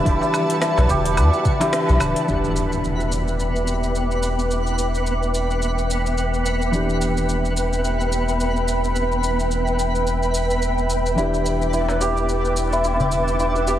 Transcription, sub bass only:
0.06 0.18 E1 loud
0.77 0.87 B1 medium
0.90 1.19 E1 medium
1.17 1.30 E2 loud
1.89 1.98 B1 loud
2.01 2.13 D1 medium
2.29 11.15 E1 medium
11.17 13.79 E1 medium

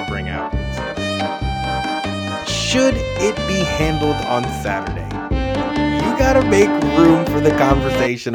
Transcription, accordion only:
0.30 0.46 D3 medium
0.30 0.47 F#3 medium
0.30 0.47 A3 medium
0.30 0.47 D4 medium
0.75 0.91 D#3 medium
0.75 0.91 G3 medium
0.75 0.91 C4 medium
0.75 0.91 D#4 medium
1.19 1.35 D#3 medium
1.19 1.35 G3 medium
1.19 1.35 C4 medium
1.19 1.36 D#4 medium
1.62 1.78 D#3 medium
1.62 1.78 G3 medium
1.62 1.79 C4 medium
1.62 1.79 D#4 medium
1.81 1.97 D#3 medium
1.81 1.98 G3 medium
1.81 1.98 C4 medium
1.81 1.98 D#4 medium
2.26 2.42 D#3 medium
2.26 2.42 G3 medium
2.26 2.43 C4 medium
2.26 2.43 D#4 medium
2.70 2.86 D#3 medium
2.70 2.86 G3 medium
2.70 2.87 C4 medium
2.70 2.87 D#4 medium
3.15 3.31 D3 medium
3.15 3.32 G3 medium
3.15 3.32 A#3 medium
3.15 3.32 D4 medium
3.60 3.76 D3 medium
3.60 3.76 G3 medium
3.60 3.76 A#3 medium
3.60 3.77 D4 medium
4.03 4.18 D3 medium
4.03 4.18 G3 medium
4.03 4.19 A#3 medium
4.03 4.19 D4 medium
4.22 4.37 D3 medium
4.22 4.38 G3 medium
4.22 4.38 A#3 medium
4.22 4.38 D4 medium
4.66 4.82 D3 medium
4.66 4.82 G3 medium
4.66 4.83 A#3 medium
4.66 4.83 D4 medium
5.10 5.26 D3 medium
5.10 5.26 G3 medium
5.10 5.26 A#3 medium
5.10 5.27 D4 medium
5.54 5.70 A#2 medium
5.54 5.70 D3 medium
5.54 5.70 G3 medium
5.54 5.71 A#3 medium
5.54 5.71 D4 medium
5.99 6.14 A#2 medium
5.99 6.15 D3 medium
5.99 6.15 G3 medium
5.99 6.15 A#3 medium
5.99 6.15 D4 medium
6.43 6.57 A#2 medium
6.43 6.58 D3 medium
6.43 6.58 G3 medium
6.43 6.58 A#3 medium
6.43 6.58 D4 medium
6.62 6.77 A#2 medium
6.62 6.77 D3 medium
6.62 6.77 G3 medium
6.62 6.77 A#3 medium
6.62 6.78 D4 medium
7.06 7.21 A#2 medium
7.06 7.21 D3 medium
7.06 7.21 G3 medium
7.06 7.22 A#3 medium
7.06 7.22 D4 medium
7.50 7.65 A#2 medium
7.50 7.65 D3 medium
7.50 7.65 G3 medium
7.50 7.65 A#3 medium
7.50 7.66 D4 medium
7.93 8.09 C3 medium
7.93 8.09 D#3 medium
7.93 8.09 A3 medium
7.93 8.09 C4 medium
7.93 8.09 D#4 medium

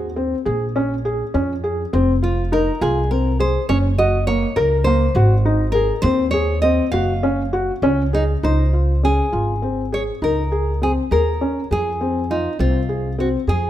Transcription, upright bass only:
0.00 0.33 D#2 medium
0.46 1.21 A#1 medium
1.34 1.84 F2 medium
1.93 2.68 F1 medium
2.81 3.56 C2 medium
3.69 4.44 F#1 medium
4.57 5.06 C#2 medium
5.15 5.90 G#1 medium
6.03 6.79 D#2 loud
6.92 7.69 F#1 medium
7.82 8.34 C#2 medium
8.43 9.20 C#2 medium
9.33 10.09 G#1 medium
10.22 10.97 C#2 medium
11.11 11.61 D#2 medium
11.71 12.46 F2 medium
12.59 13.34 C2 medium
13.47 13.69 F2 medium

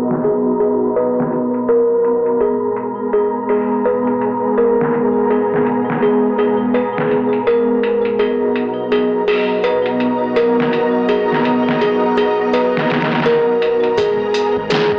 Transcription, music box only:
0.00 0.21 G#4 medium
0.24 0.59 G#4 medium
0.60 0.95 G#4 medium
0.96 1.31 B4 medium
1.69 2.04 A#4 medium
2.41 3.10 G#4 medium
3.13 3.48 G#4 medium
3.50 3.84 G#4 medium
3.85 4.20 B4 medium
4.58 4.93 A#4 medium
5.30 6.00 G#4 medium
6.03 6.37 G#4 medium
6.38 6.73 G#4 medium
6.74 7.09 B4 medium
7.47 7.82 A#4 medium
8.19 8.89 G#4 medium
8.92 9.26 G#4 medium
9.28 9.63 G#4 medium
9.64 9.99 B4 medium
10.36 10.71 A#4 medium
11.09 11.78 G#4 medium
11.82 12.16 G#4 medium
12.17 12.52 G#4 medium
12.53 12.88 B4 medium
13.26 13.60 A#4 medium
13.98 14.67 G#4 medium
14.70 14.98 G#4 medium

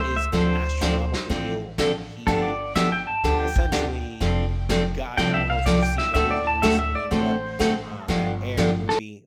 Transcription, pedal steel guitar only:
0.01 0.16 C5 medium
0.16 0.32 E5 medium
0.33 1.27 C5 loud
2.27 2.42 A4 loud
2.42 2.74 D5 medium
2.76 2.91 E5 medium
2.92 3.07 G5 medium
3.07 3.39 A5 loud
3.40 4.81 G5 medium
5.17 5.33 G5 loud
5.34 5.49 E5 medium
5.50 5.66 F5 loud
5.66 5.82 D5 medium
5.82 5.98 G5 medium
5.98 6.13 E5 medium
6.14 6.30 E5 loud
6.31 6.46 D5 loud
6.47 6.63 A5 medium
6.62 6.78 E5 loud
6.79 6.95 E5 medium
6.95 7.11 D5 medium
7.11 8.05 C5 loud
8.89 8.99 A4 medium

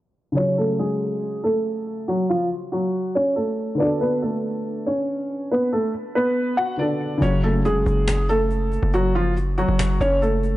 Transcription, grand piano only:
0.32 3.73 C#3 medium
0.32 3.75 F#3 medium
0.38 3.76 F#4 medium
3.75 6.73 D3 medium
3.75 6.75 B3 medium
3.81 6.76 F#4 medium
3.81 6.78 A4 medium
6.77 7.21 D3 medium
6.77 7.22 B3 soft
6.77 7.22 F#4 soft
6.81 7.23 A4 medium
7.18 10.56 C#3 medium
7.18 10.56 F#3 medium
7.24 10.56 F#4 medium

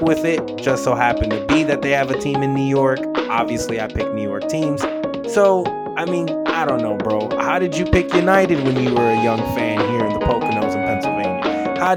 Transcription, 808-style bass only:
0.07 0.37 G#1 loud
0.38 0.60 G#2 loud
0.58 0.68 B2 loud
0.69 1.53 C#2 loud
1.52 1.63 C#3 loud
1.62 1.72 C#2 loud
1.72 1.82 C#2 loud
1.83 2.05 C#2 loud
2.03 2.20 E2 loud
2.19 2.34 C#2 loud
2.34 2.54 G#1 loud
2.55 3.19 G#1 loud
3.17 3.29 B1 loud
3.28 3.37 G#1 loud
3.38 3.68 G#1 loud
3.69 3.99 G#1 loud
4.00 4.53 F#1 loud
4.52 4.79 E1 loud
4.77 5.02 F#1 loud
5.03 5.13 F#1 loud
5.14 5.63 F#1 loud
5.65 5.85 G#1 loud
5.86 6.66 G#1 loud
6.69 6.99 G#1 loud
7.00 7.22 G#2 loud
7.21 7.30 B2 loud
7.31 8.15 C#2 loud
8.14 8.26 C#3 loud
8.24 8.34 C#2 loud
8.34 8.44 C#2 loud
8.45 8.67 C#2 loud
8.65 8.82 E2 loud
8.81 8.96 C#2 loud
8.97 9.16 G#1 loud
9.17 9.81 G#1 loud
9.79 9.91 B1 loud
9.90 9.99 G#1 loud
10.00 10.30 G#1 loud
10.31 10.61 G#1 loud
10.62 11.15 F#1 loud
11.14 11.41 E1 loud
11.40 11.64 F#1 loud
11.65 11.75 F#1 loud
11.76 11.87 F#1 loud

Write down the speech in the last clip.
with it. Just so happened to be that they have a team in New York. Obviously, I picked New York teams. So I mean, I don't know, bro. How did you pick United when you were a young fan here in the Poconos in Pennsylvania? How